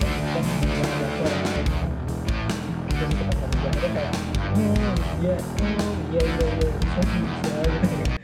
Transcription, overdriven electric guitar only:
0, 0, Header, 1, 2, 480
1, 0, Start_track
1, 0, Tempo, 412371
1, 20, Time_signature, 4, 2, 24, 8
1, 9506, End_track
2, 0, Start_track
2, 0, Title_t, "Overdriven electric guitar"
2, 0, Program_c, 0, 29
2, 9, Note_on_c, 0, 50, 90
2, 28, Note_on_c, 0, 57, 98
2, 37, Note_on_c, 0, 62, 97
2, 704, Note_off_c, 0, 62, 0
2, 718, Note_off_c, 0, 50, 0
2, 718, Note_on_c, 0, 62, 86
2, 722, Note_off_c, 0, 57, 0
2, 736, Note_on_c, 0, 57, 83
2, 745, Note_on_c, 0, 50, 69
2, 1424, Note_off_c, 0, 50, 0
2, 1432, Note_off_c, 0, 62, 0
2, 1434, Note_off_c, 0, 57, 0
2, 1438, Note_on_c, 0, 50, 78
2, 1448, Note_on_c, 0, 57, 83
2, 1463, Note_on_c, 0, 62, 84
2, 1912, Note_off_c, 0, 50, 0
2, 1917, Note_off_c, 0, 57, 0
2, 1923, Note_on_c, 0, 40, 102
2, 1925, Note_off_c, 0, 62, 0
2, 2157, Note_off_c, 0, 40, 0
2, 2171, Note_on_c, 0, 40, 72
2, 2365, Note_off_c, 0, 40, 0
2, 2420, Note_on_c, 0, 40, 69
2, 2610, Note_off_c, 0, 40, 0
2, 2636, Note_on_c, 0, 45, 95
2, 2879, Note_off_c, 0, 45, 0
2, 2884, Note_on_c, 0, 40, 71
2, 3082, Note_off_c, 0, 40, 0
2, 3127, Note_on_c, 0, 40, 73
2, 3323, Note_off_c, 0, 40, 0
2, 3367, Note_on_c, 0, 50, 97
2, 3604, Note_off_c, 0, 50, 0
2, 3613, Note_on_c, 0, 43, 97
2, 3847, Note_off_c, 0, 43, 0
2, 3861, Note_on_c, 0, 40, 72
2, 4051, Note_off_c, 0, 40, 0
2, 4117, Note_on_c, 0, 40, 97
2, 4339, Note_off_c, 0, 40, 0
2, 4344, Note_on_c, 0, 45, 96
2, 4573, Note_off_c, 0, 45, 0
2, 4590, Note_on_c, 0, 40, 96
2, 4814, Note_off_c, 0, 40, 0
2, 4828, Note_on_c, 0, 40, 70
2, 5014, Note_off_c, 0, 40, 0
2, 5066, Note_on_c, 0, 43, 92
2, 5521, Note_on_c, 0, 47, 101
2, 5535, Note_off_c, 0, 43, 0
2, 5762, Note_off_c, 0, 47, 0
2, 5769, Note_on_c, 0, 40, 105
2, 5992, Note_off_c, 0, 40, 0
2, 6006, Note_on_c, 0, 40, 77
2, 6204, Note_off_c, 0, 40, 0
2, 6235, Note_on_c, 0, 40, 68
2, 6438, Note_off_c, 0, 40, 0
2, 6495, Note_on_c, 0, 45, 100
2, 6729, Note_off_c, 0, 45, 0
2, 6736, Note_on_c, 0, 40, 69
2, 6929, Note_off_c, 0, 40, 0
2, 6988, Note_on_c, 0, 40, 68
2, 7175, Note_off_c, 0, 40, 0
2, 7229, Note_on_c, 0, 50, 98
2, 7456, Note_off_c, 0, 50, 0
2, 7461, Note_on_c, 0, 43, 98
2, 7693, Note_off_c, 0, 43, 0
2, 7704, Note_on_c, 0, 40, 66
2, 7893, Note_off_c, 0, 40, 0
2, 7946, Note_on_c, 0, 40, 102
2, 8174, Note_on_c, 0, 45, 96
2, 8175, Note_off_c, 0, 40, 0
2, 8409, Note_off_c, 0, 45, 0
2, 8424, Note_on_c, 0, 40, 101
2, 8648, Note_off_c, 0, 40, 0
2, 8662, Note_on_c, 0, 40, 67
2, 8852, Note_off_c, 0, 40, 0
2, 8901, Note_on_c, 0, 43, 92
2, 9373, Note_off_c, 0, 43, 0
2, 9378, Note_on_c, 0, 47, 95
2, 9506, Note_off_c, 0, 47, 0
2, 9506, End_track
0, 0, End_of_file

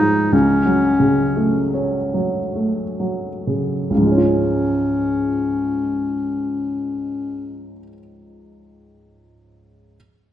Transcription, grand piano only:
0, 0, Header, 1, 2, 480
1, 0, Start_track
1, 0, Key_signature, -5, "major"
1, 0, Tempo, 1008403
1, 154, Time_signature, 3, 2, 24, 8
1, 645, Tempo, 1195219
1, 1125, Tempo, 1348315
1, 1605, Tempo, 1271186
1, 4030, End_track
2, 0, Start_track
2, 0, Title_t, "Grand piano"
2, 0, Program_c, 0, 0
2, 0, Control_c, 0, 64, 127
2, 0, Note_on_c, 0, 37, 36
2, 0, Note_on_c, 0, 44, 30
2, 0, Note_on_c, 0, 53, 24
2, 0, Note_on_c, 0, 56, 33
2, 0, Note_on_c, 0, 61, 34
2, 3, Note_off_c, 0, 44, 0
2, 3, Note_on_c, 0, 44, 34
2, 94, Note_off_c, 0, 53, 0
2, 135, Note_off_c, 0, 37, 0
2, 153, Note_off_c, 0, 44, 0
2, 154, Note_on_c, 0, 37, 38
2, 164, Control_c, 0, 64, 0
2, 166, Note_off_c, 0, 56, 0
2, 167, Note_off_c, 0, 61, 0
2, 281, Control_c, 0, 64, 127
2, 310, Note_on_c, 0, 54, 32
2, 474, Note_on_c, 0, 49, 28
2, 575, Note_off_c, 0, 54, 0
2, 647, Note_on_c, 0, 57, 29
2, 736, Note_off_c, 0, 49, 0
2, 799, Note_on_c, 0, 61, 30
2, 894, Note_off_c, 0, 57, 0
2, 960, Note_on_c, 0, 54, 25
2, 1058, Note_off_c, 0, 61, 0
2, 1127, Note_on_c, 0, 57, 27
2, 1218, Note_off_c, 0, 54, 0
2, 1284, Note_on_c, 0, 54, 22
2, 1383, Note_off_c, 0, 57, 0
2, 1453, Note_on_c, 0, 49, 24
2, 1545, Note_off_c, 0, 54, 0
2, 1590, Note_off_c, 0, 37, 0
2, 1606, Note_off_c, 0, 49, 0
2, 1606, Note_on_c, 0, 37, 29
2, 1617, Control_c, 0, 64, 0
2, 1627, Note_on_c, 0, 44, 24
2, 1647, Note_on_c, 0, 53, 25
2, 1668, Note_on_c, 0, 56, 24
2, 1686, Note_on_c, 0, 61, 22
2, 1707, Control_c, 0, 64, 127
2, 1708, Note_on_c, 0, 65, 22
2, 3046, Note_off_c, 0, 37, 0
2, 3067, Note_off_c, 0, 44, 0
2, 3087, Note_off_c, 0, 53, 0
2, 3108, Note_off_c, 0, 56, 0
2, 3126, Note_off_c, 0, 61, 0
2, 3148, Note_off_c, 0, 65, 0
2, 3894, Control_c, 0, 64, 0
2, 4030, End_track
0, 0, End_of_file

